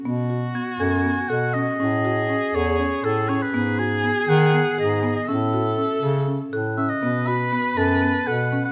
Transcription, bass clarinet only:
\new Staff \with { instrumentName = "Bass clarinet" } { \clef bass \time 7/8 \key b \mixolydian \tempo 4 = 120 b,4. fis,4 b,4 | a,4. e,4 a,4 | gis,4. dis4 gis,4 | a,4. cis4 a,4 |
b,4. fis,4 b,4 | }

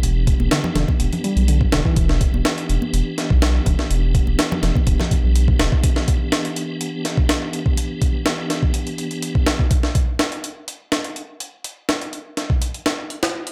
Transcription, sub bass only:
\new Staff \with { instrumentName = "Sub bass" } { \clef bass \time 4/4 \key e \minor \tempo 4 = 124 e,,8 r16 e,,16 r8 e,,16 r16 e,,16 r8 b,,8 r16 e,,16 r16 | e,,8 r16 e,,16 r8 e,,16 r16 e,,16 r8 b,,8 r16 e,,16 r16 | e,,8 r16 e,,16 r8 e,,16 r16 e,,16 r8 b,,8 r16 e,,16 r16 | r1 |
r1 | r1 | r1 | }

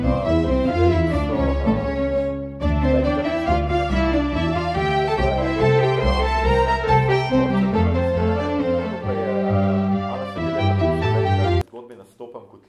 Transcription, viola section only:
\new Staff \with { instrumentName = "Viola section" } { \time 3/4 \key d \dorian \tempo 4 = 140 << { c'8 e'8 c'8 f'8 e'8 d'8 | cis'8. a16 cis'4 r4 | a''4 g''4 f''4 | a''2 g''4 |
\key c \major g''8 c'''8 g''8 c'''8 g''8 c'''8 | g''8 bes''8 g''8 bes''8 g''8 bes''8 | f''8 a''8 f''8 a''8 f''8 a''8 | d''8 c''8 f''8 e''8 d''8 c''8 |
e'8 g'8 e'8 a'8 g'8 f'8 | } \\ { r2. | r2. | e''4 d''4 d''4~ | d''2 e''4 |
c''8 e''8 c''8 e''8 c''8 e''8 | c''8 e''8 c''8 e''8 c''8 e''8 | a'8 c''8 a'8 c''8 a'8 c''8 | d''8 c''8 r2 |
r2. | } >> }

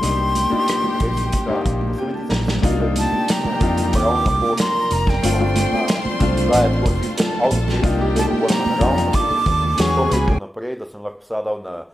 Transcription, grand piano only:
\new Staff \with { instrumentName = "Grand piano" } { \time 4/4 \key c \dorian \tempo 4 = 92 << { r2 r8 f''8 g''16 a''16 bes''8 | r1 | r1 | r1 | } \\ { <bes d' ees' g'>8 r16 <bes d' ees' f' g'>4~ <bes d' ees' f' g'>16 r16 <bes d' ees' g'>4. r16 | <bes d' ees' f'>16 <bes d' ees' f'>4 r16 <bes d' ees' f'>4.~ <bes d' ees' f'>16 r8. | <a c' d' f'>16 <a c' d' f'>4 r16 <a c' d' f'>4.~ <a c' d' f'>16 r8. | <bes d' ees' f'>16 <bes d' ees' g'>4 r16 <bes d' ees' f'>4. <b cis' fis' gis'>8. r16 | } >> }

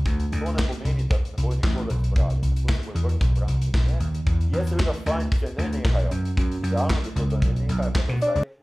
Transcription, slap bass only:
\new Staff \with { instrumentName = "Slap bass" } { \clef bass \time 4/4 \key c \lydian \tempo 4 = 114 d,8 d,8. r16 c,8 r8 c,8 a,,8 b,,8 | c,8 c,8. r16 e,8 b,,8 c,8 b,,8 dis,8 | e,8 e,8. r16 d,8 r8 d,8 b,,8 fis,8 | fis,8 fis,8. r16 cis,8 b,,8 b,,8 r16 b,16 r16 cis,16 | }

